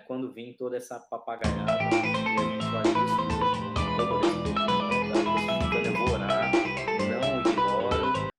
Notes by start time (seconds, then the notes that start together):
1.44 A1 A2 C5, kick, closed hi-hat
1.68 E4 E5, closed hi-hat
1.80 A1 G4
1.91 snare, closed hi-hat
2.03 A1 B4
2.14 A3 C4 C5, closed hi-hat
2.26 A4
2.37 E2 E4 C5, closed hi-hat
2.51 G4
2.60 A1 E3 C4 E5, closed hi-hat
2.84 E4, snare, closed hi-hat
2.95 A1 G4 B4
3.07 A4, snare, closed hi-hat
3.18 E2 C5
3.30 A2 A4, kick, closed hi-hat
3.42 B4
3.52 F1 G4 C5, closed hi-hat
3.76 E1 E3 G#3 D4 F4 B4 D5, kick, closed hi-hat
3.88 B4
3.99 F4 D5, closed hi-hat
4.10 E1 B4
4.23 D5, snare, closed hi-hat
4.33 E1
4.45 G#3 C4, kick, closed hi-hat
4.57 D4 E5
4.68 B1 F4 B4, closed hi-hat
4.80 D5
4.90 E1 B2 C4 B4, closed hi-hat
5.02 D4 G#4
5.14 F4, snare, closed hi-hat
5.26 E1 E4
5.37 G#4 B4, closed hi-hat
5.49 B1 E5
5.61 E3 D5, kick, closed hi-hat
5.72 G#4
5.84 B1 F4, closed hi-hat
5.95 B4
6.07 C2 C3 A4, kick, closed hi-hat
6.19 B4
6.30 G4 E5, closed hi-hat
6.41 C2 G4
6.53 snare, closed hi-hat
6.65 C2 B4
6.77 G3 E4 C5, closed hi-hat
6.88 A4
6.99 G2 G4 C5, closed hi-hat
7.22 C2 C3 E4 E5, closed hi-hat
7.45 G4, snare, closed hi-hat
7.57 C2 B4
7.68 B4, closed hi-hat
7.80 G2 C5
7.91 C3 A4 B4, kick, closed hi-hat
8.03 B4
8.14 G#1 G4 C5, closed hi-hat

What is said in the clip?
Quando vem toda essa papagaiada e a gente olha, desculpa, irmão, com todo respeito, mas não está testificando, eu vou orar, não ignoro,